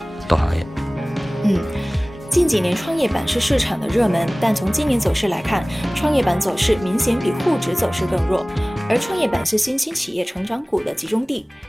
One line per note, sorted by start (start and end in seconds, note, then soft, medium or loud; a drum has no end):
0.00 0.33 F3 medium
0.00 0.33 G#3 medium
0.00 6.58 G#3 medium
0.00 0.34 C4 medium
0.00 0.19 D#4 medium
0.00 0.34 D#4 medium
0.00 0.19 F4 medium
0.00 0.19 G#4 loud
0.00 0.34 D#5 medium
0.00 0.34 F5 medium
0.00 0.36 G#5 medium
0.00 0.34 C6 medium
0.00 closed hi-hat medium
0.37 0.54 D#2 loud
0.37 0.92 D#3 medium
0.37 0.92 G#3 medium
0.37 0.92 A#3 medium
0.37 0.92 C#4 medium
0.37 0.93 G#4 medium
0.37 6.58 D#5 medium
0.37 6.58 A#5 medium
0.37 6.58 C#6 medium
0.37 kick loud
0.37 closed hi-hat medium
0.77 0.92 C#2 medium
0.77 0.97 C#4 medium
0.77 0.97 D#4 medium
0.77 0.97 G#4 medium
0.77 closed hi-hat medium
0.95 1.48 C3 medium
0.95 2.28 D#3 loud
0.95 2.28 G#3 medium
0.95 2.28 A#3 medium
0.95 2.29 G#4 loud
0.95 2.29 C#5 medium
1.17 snare loud
1.17 closed hi-hat medium
1.55 1.70 D#2 medium
1.55 1.75 C#4 medium
1.55 1.75 D#4 medium
1.55 1.75 G#4 medium
1.55 closed hi-hat medium
1.75 1.90 C#2 loud
1.94 kick loud
1.94 closed hi-hat medium
2.31 3.45 D#3 medium
2.31 3.45 G#3 medium
2.31 3.45 A#3 medium
2.31 2.53 C#4 medium
2.31 3.46 C#4 medium
2.31 2.53 D#4 medium
2.31 2.53 G4 medium
2.31 kick medium
2.31 closed hi-hat medium
2.53 2.68 G#2 medium
2.72 snare loud
2.72 closed hi-hat medium
3.11 3.26 D#2 medium
3.11 3.31 C#4 medium
3.11 3.31 D#4 medium
3.11 3.31 G#4 loud
3.11 closed hi-hat medium
3.31 3.46 D#2 medium
3.49 3.65 D#2 medium
3.49 4.03 D#3 medium
3.49 4.04 G#3 medium
3.49 4.04 A#3 medium
3.49 4.04 C#4 medium
3.49 kick loud
3.49 closed hi-hat medium
3.88 4.04 C#2 medium
3.88 4.08 C#4 medium
3.88 4.09 D#4 medium
3.88 4.09 F4 loud
3.88 closed hi-hat medium
4.07 4.60 C3 medium
4.07 5.39 D#3 medium
4.07 5.40 G#3 medium
4.07 5.40 A#3 medium
4.07 5.41 G#4 loud
4.07 5.41 C#5 medium
4.28 snare loud
4.28 closed hi-hat medium
4.66 4.82 D#2 medium
4.66 4.86 C#4 medium
4.66 4.86 D#4 medium
4.66 4.87 G#4 medium
4.66 snare soft
4.66 closed hi-hat medium
4.87 5.01 C#2 loud
5.06 kick loud
5.06 closed hi-hat medium
5.43 6.03 A#1 medium
5.43 6.56 D#3 medium
5.43 6.57 G#3 medium
5.43 6.57 A#3 medium
5.43 5.64 C#4 medium
5.43 6.57 C#4 medium
5.43 5.65 D#4 medium
5.43 5.65 G4 medium
5.43 closed hi-hat medium
5.84 6.20 F4 medium
5.84 snare loud
5.84 closed hi-hat medium
6.03 6.18 D#2 medium
6.03 closed hi-hat soft
6.22 6.38 C#2 loud
6.22 6.42 C#4 medium
6.22 6.42 D#4 medium
6.22 6.63 G4 medium
6.22 6.43 G#4 loud
6.22 closed hi-hat medium
6.61 6.77 F2 medium
6.61 7.15 F3 medium
6.61 7.15 G#3 medium
6.61 9.44 G#3 medium
6.61 7.15 C4 medium
6.61 7.16 D#4 medium
6.61 7.42 G#4 loud
6.61 7.16 G#4 medium
6.61 9.44 F5 medium
6.61 9.44 C6 medium
6.61 9.44 D#6 medium
6.61 kick loud
6.61 closed hi-hat medium
6.61 crash loud
6.61 tambourine soft
6.82 closed hi-hat soft
6.82 tambourine soft
7.00 7.16 D#2 medium
7.00 7.20 C4 medium
7.00 7.20 D#4 medium
7.00 7.20 F4 medium
7.00 7.20 G#4 medium
7.00 closed hi-hat loud
7.19 7.71 C3 medium
7.19 8.51 F3 loud
7.19 8.51 G#3 medium
7.19 8.52 C4 medium
7.19 8.52 D#4 medium
7.19 closed hi-hat medium
7.19 tambourine medium
7.40 8.17 F4 loud
7.40 snare loud
7.40 closed hi-hat medium
7.40 tambourine soft
7.60 closed hi-hat soft
7.60 tambourine soft
7.78 7.94 F2 medium
7.78 7.98 C4 medium
7.78 7.98 D#4 medium
7.78 7.98 F4 medium
7.78 7.98 G4 medium
7.78 closed hi-hat medium
7.98 8.13 D#2 loud
7.98 closed hi-hat medium
7.98 tambourine medium
8.18 8.54 G#4 loud
8.18 kick loud
8.18 closed hi-hat medium
8.18 tambourine soft
8.38 closed hi-hat soft
8.38 tambourine soft
8.55 9.44 F3 medium
8.55 9.44 G#3 medium
8.55 8.76 C4 medium
8.55 9.44 C4 medium
8.55 8.76 D#4 medium
8.55 9.44 D#4 medium
8.55 8.76 F4 medium
8.55 8.97 G#4 loud
8.55 8.76 G#4 medium
8.55 kick loud
8.55 closed hi-hat loud
8.76 8.91 G#2 medium
8.76 closed hi-hat medium
8.76 tambourine medium
8.96 9.44 A#4 loud
8.96 snare loud
8.96 closed hi-hat medium
8.96 tambourine soft
9.16 closed hi-hat soft
9.16 tambourine soft
9.34 9.44 F2 medium
9.34 9.44 C4 medium
9.34 9.44 D#4 medium
9.34 9.44 F4 medium
9.34 9.44 A#4 medium
9.34 closed hi-hat loud